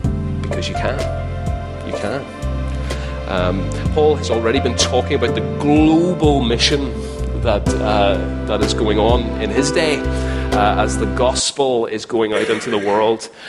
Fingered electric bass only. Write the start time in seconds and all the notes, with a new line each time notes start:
0.04 F1
0.76 F1
1.00 F1
2.43 C2
3.38 G1
3.85 F2
4.57 F2
4.80 F2
6.24 C2
7.19 B1
7.66 C2
8.62 C2
10.05 C2
10.52 C2